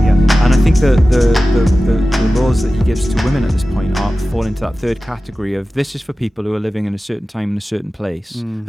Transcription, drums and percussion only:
0.29 clap, shaker
0.52 shaker
0.66 kick
0.75 shaker
0.98 kick
1.12 shaker
1.21 shaker
1.35 clap
1.67 kick, shaker
2.13 clap, shaker
2.36 shaker
2.49 kick
2.58 shaker
2.81 kick
2.96 shaker
3.04 shaker
3.18 kick, clap
3.27 shaker
3.49 kick, shaker
3.96 clap, shaker
4.19 shaker
4.32 kick
4.42 shaker
4.64 kick
4.79 shaker
4.87 shaker
5.01 clap
5.32 kick, shaker
5.79 clap, shaker
6.02 shaker
6.15 kick
6.25 shaker
6.47 kick
6.62 shaker
6.71 shaker
6.84 kick, clap
6.93 shaker

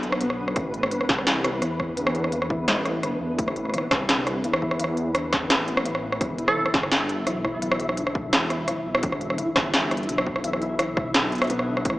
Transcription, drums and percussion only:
0.03 closed hi-hat
0.12 cross-stick
0.21 closed hi-hat
0.30 cross-stick
0.48 cross-stick
0.56 kick, cross-stick, closed hi-hat
0.74 closed hi-hat
0.83 cross-stick
0.91 closed hi-hat
1.01 cross-stick
1.09 kick, snare
1.18 cross-stick
1.27 snare, closed hi-hat
1.44 cross-stick, closed hi-hat
1.62 cross-stick, closed hi-hat
1.80 kick, cross-stick
1.97 closed hi-hat
2.07 cross-stick
2.15 closed hi-hat
2.24 cross-stick
2.32 closed hi-hat
2.42 cross-stick
2.50 kick
2.68 cross-stick, snare, closed hi-hat
2.85 cross-stick, closed hi-hat
3.03 cross-stick, closed hi-hat
3.39 kick, closed hi-hat
3.48 cross-stick
3.56 closed hi-hat
3.65 cross-stick
3.69 cross-stick
3.74 cross-stick, closed hi-hat
3.78 cross-stick
3.91 kick, cross-stick, snare
4.09 cross-stick, snare, closed hi-hat
4.27 cross-stick, closed hi-hat
4.44 closed hi-hat
4.53 cross-stick
4.62 kick
4.71 cross-stick
4.80 closed hi-hat
4.84 cross-stick
4.97 closed hi-hat
5.15 cross-stick, closed hi-hat
5.33 kick, cross-stick, snare, closed hi-hat
5.50 cross-stick, snare, closed hi-hat
5.68 closed hi-hat
5.77 cross-stick
5.85 closed hi-hat
5.95 cross-stick
6.12 cross-stick
6.21 kick, cross-stick, closed hi-hat
6.38 closed hi-hat
6.48 cross-stick
6.66 cross-stick
6.74 kick, snare
6.83 cross-stick
6.92 snare, closed hi-hat
7.09 closed hi-hat
7.27 cross-stick, closed hi-hat
7.45 kick, cross-stick
7.62 closed hi-hat
7.72 cross-stick
7.80 closed hi-hat
7.89 cross-stick
7.97 closed hi-hat
8.07 cross-stick
8.15 kick
8.33 cross-stick, snare, closed hi-hat
8.50 cross-stick, closed hi-hat
8.68 cross-stick, closed hi-hat
8.95 cross-stick
9.03 kick, closed hi-hat
9.12 cross-stick
9.21 closed hi-hat
9.30 cross-stick
9.38 closed hi-hat
9.56 kick, cross-stick, snare
9.74 cross-stick, snare, closed hi-hat
9.91 cross-stick, closed hi-hat
9.97 closed hi-hat
10.03 closed hi-hat
10.09 closed hi-hat
10.18 cross-stick
10.27 kick
10.36 cross-stick
10.44 closed hi-hat
10.53 cross-stick
10.62 closed hi-hat
10.79 cross-stick, closed hi-hat
10.97 kick, cross-stick
11.14 cross-stick, snare, closed hi-hat
11.32 closed hi-hat
11.35 closed hi-hat
11.38 cross-stick, closed hi-hat
11.42 closed hi-hat
11.44 closed hi-hat
11.47 closed hi-hat
11.50 closed hi-hat
11.59 cross-stick
11.77 cross-stick
11.85 kick, closed hi-hat
11.90 cross-stick

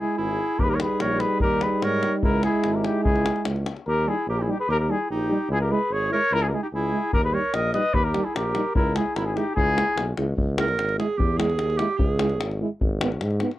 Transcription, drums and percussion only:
0.59 davul low
0.80 davul high
1.00 davul high
1.20 davul high
1.40 davul low
1.61 davul high
1.82 davul high
2.03 davul high
2.23 davul low
2.43 davul high
2.64 davul high
2.84 davul high
3.05 davul low
3.16 davul high
3.26 davul high
3.36 davul high
3.45 davul high
3.56 davul high
3.66 davul high
3.77 davul high
7.13 davul low
7.54 davul high
7.74 davul high
7.94 davul low
8.14 davul high
8.36 davul high
8.55 davul high
8.75 davul low
8.96 davul high
9.16 davul high
9.37 davul high
9.57 davul low
9.78 davul high
9.98 davul high
10.17 davul high
10.38 davul low
10.58 davul high
10.68 davul high
10.79 davul high
10.89 davul high
11.00 davul high
11.20 davul low
11.40 davul high
11.50 davul high
11.59 davul high
11.70 davul high
11.79 davul high
11.99 davul low
12.19 davul high
12.29 davul high
12.41 davul high
12.51 davul high
12.81 davul low
13.01 davul high
13.12 davul high
13.21 davul high
13.31 davul high
13.40 davul high
13.51 davul high

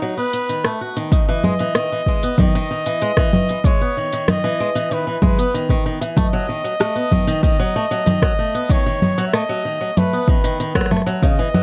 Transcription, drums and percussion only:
0.33 open hi-hat, cabasa
0.49 open hi-hat, cabasa
0.65 cross-stick
0.81 cabasa
0.97 open hi-hat, cabasa
1.12 kick, open hi-hat, cabasa
1.29 cabasa
1.44 low conga, cabasa
1.59 open hi-hat, cabasa
1.75 cross-stick, open hi-hat, cabasa
2.06 kick, cabasa
2.23 open hi-hat, cabasa
2.38 kick, open hi-hat, low conga, cabasa
2.70 cabasa
2.86 open hi-hat, cabasa
3.01 open hi-hat, cabasa
3.17 kick, cross-stick
3.33 low conga, cabasa
3.49 open hi-hat, cabasa
3.64 kick, open hi-hat, cabasa
3.81 cabasa
3.97 cabasa
4.13 open hi-hat, cabasa
4.28 cross-stick, open hi-hat, low conga, cabasa
4.60 cabasa
4.76 open hi-hat, cabasa
4.91 open hi-hat, cabasa
5.22 kick, low conga, cabasa
5.39 open hi-hat, cabasa
5.55 open hi-hat, cabasa
5.69 kick
5.86 cabasa
6.02 open hi-hat, cabasa
6.17 kick, open hi-hat, low conga, cabasa
6.34 cabasa
6.49 cabasa
6.65 open hi-hat, cabasa
6.81 cross-stick, open hi-hat, cabasa
7.11 kick, low conga, cabasa
7.28 open hi-hat, cabasa
7.43 kick, open hi-hat, cabasa
7.75 cabasa
7.91 open hi-hat, cabasa
7.94 cabasa
7.96 cabasa
7.98 cabasa
8.01 cabasa
8.03 cabasa
8.05 open hi-hat, low conga, cabasa
8.07 cabasa
8.22 kick, cross-stick
8.39 cabasa
8.55 open hi-hat, cabasa
8.69 kick, open hi-hat, cabasa
8.86 cabasa
9.02 low conga, cabasa
9.18 open hi-hat, cabasa
9.33 cross-stick, open hi-hat, cabasa
9.66 cabasa
9.81 open hi-hat, cabasa
9.97 open hi-hat, low conga, cabasa
10.28 kick, cabasa
10.45 open hi-hat, cabasa
10.60 open hi-hat, cabasa
10.75 kick, cross-stick
10.81 cross-stick
10.86 cross-stick
10.91 cross-stick, low conga, cabasa
10.97 cross-stick
11.02 cross-stick
11.07 open hi-hat, cabasa
11.22 kick, open hi-hat, cabasa
11.39 cabasa
11.54 low conga, cabasa

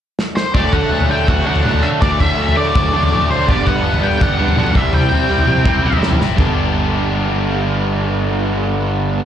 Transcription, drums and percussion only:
0.19 snare
0.37 snare
0.54 kick, floor tom
0.73 kick, floor tom
1.00 floor tom
1.28 kick, floor tom
1.56 floor tom
1.65 mid tom
1.74 floor tom
2.02 kick, floor tom
2.20 kick, floor tom
2.49 floor tom
2.75 kick, floor tom
3.03 floor tom
3.13 mid tom
3.22 floor tom
3.49 kick, floor tom
3.67 kick, floor tom
3.94 floor tom
4.21 kick, floor tom
4.48 floor tom
4.57 mid tom
4.66 floor tom
4.75 kick
4.93 floor tom
5.11 floor tom
5.39 floor tom
5.48 mid tom
5.65 kick, floor tom
5.93 floor tom
6.02 snare, mid tom
6.11 floor tom, mid tom
6.21 snare
6.38 kick, floor tom

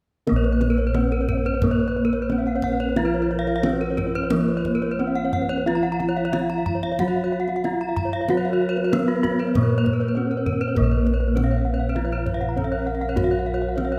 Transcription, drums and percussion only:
0.27 kendang high
0.44 kendang slap
0.61 kendang high
0.78 kendang slap
0.94 kendang high
1.11 kendang slap
1.29 kendang low
1.45 kendang slap
1.62 kendang low
2.13 kendang slap
2.30 kendang high
2.46 kendang slap
2.62 kendang low
2.80 kendang slap
2.96 kendang high
3.14 kendang slap
3.47 kendang slap
3.63 kendang high
3.81 kendang slap
3.98 kendang high, kendang low
4.15 kendang slap
4.30 kendang high, kendang low
4.65 kendang low
4.82 kendang slap
5.15 kendang slap
5.33 kendang low
5.50 kendang slap
5.67 kendang high
5.84 kendang slap
6.00 kendang high
6.17 kendang slap
6.33 kendang high
6.50 kendang slap
6.66 kendang low
6.83 kendang slap
6.99 kendang low
7.48 kendang slap
7.64 kendang high
7.80 kendang slap
7.97 kendang low
8.28 kendang high
8.45 kendang slap
8.77 kendang slap
8.93 kendang high
9.09 kendang slap
9.24 kendang high, kendang low
9.39 kendang slap
9.55 kendang high, kendang low
9.86 kendang low
10.01 kendang slap
10.31 kendang slap
10.46 kendang low
10.62 kendang slap
10.76 kendang high, kendang low
10.92 kendang slap
11.07 kendang high
11.37 kendang slap, kendang high
11.67 kendang slap
11.96 kendang high
12.26 kendang slap, kendang low
12.41 kendang slap
12.57 kendang slap, kendang low
12.87 kendang slap
13.02 kendang slap
13.17 kendang high, kendang low
13.32 kendang slap
13.78 kendang slap, kendang high

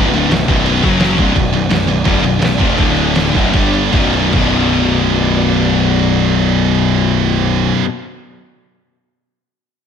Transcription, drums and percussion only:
0.14 crash
0.31 snare, crash
0.48 kick, crash
0.66 crash
0.83 kick, crash
1.00 snare, crash
1.18 kick, crash
1.36 kick, crash
1.54 crash
1.70 snare, crash
1.88 crash
2.05 kick, crash
2.24 crash
2.42 snare, crash
2.60 kick, crash
2.78 kick, crash
2.97 crash
3.15 snare, crash
3.35 kick, crash
3.53 kick, crash
3.73 crash
3.93 kick, crash
4.13 crash
4.33 kick, crash

